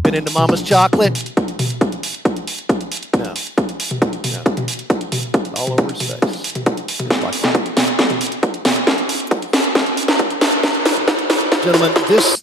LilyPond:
\new DrumStaff \with { instrumentName = "Drums" } \drummode { \time 4/4 \tempo 4 = 136 <hh bd>16 hh16 hho16 <hh toml>16 <hh bd>16 hh16 <hho toml>16 hh16 <hh bd>16 <hh toml>16 hho32 hh32 hh16 <hh bd>16 hh16 <hho toml>16 hh16 | <hh bd>16 hh16 hho16 hh16 <hh bd>16 hh16 hho16 hh16 <hh bd>16 hh16 hho32 hh32 hh16 <hh bd>16 hh16 hho16 hh16 | <hh bd>16 hh16 hho16 <hh toml>16 <hh bd>16 hh16 <hho toml>16 hh16 <hh bd>16 <hh toml>16 hho32 hh32 hh16 <hh bd>16 hh16 <hho toml>16 hh16 | <hh bd>16 hh16 hho16 <hh toml>16 <hh bd>16 hh16 <hho toml>16 hh16 <hh bd>16 hh16 hho32 hh32 <hh toml>16 <hh bd>16 hh16 hho16 <hh toml>16 |
<hh bd sn>16 hh16 hho16 <sn toml>16 <hh bd>16 hh16 <hho sn toml>16 hh16 <hh bd sn>16 <hh toml>16 hho32 hh32 hh16 <hh bd>16 hh16 <hho sn toml>16 hh16 | <hh bd sn>16 hh16 hho16 hh16 <hh bd>16 hh16 <hho sn>16 hh16 <hh bd sn>16 hh16 hho32 hh32 <hh sn>16 <hh bd>16 hh16 <hho sn>16 hh16 | <hh bd sn>16 hh16 <hho sn>16 <hh toml>16 <hh bd sn>16 hh16 <hho sn toml>16 hh16 <hh bd sn>16 <hh toml>16 <hho sn>32 hh32 hh16 <hh bd sn>16 hh16 <hho sn toml>16 hh16 | }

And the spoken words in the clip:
been into mama's chocolate? No. No. It's all over his face, just like Auggie. Gentlemen, this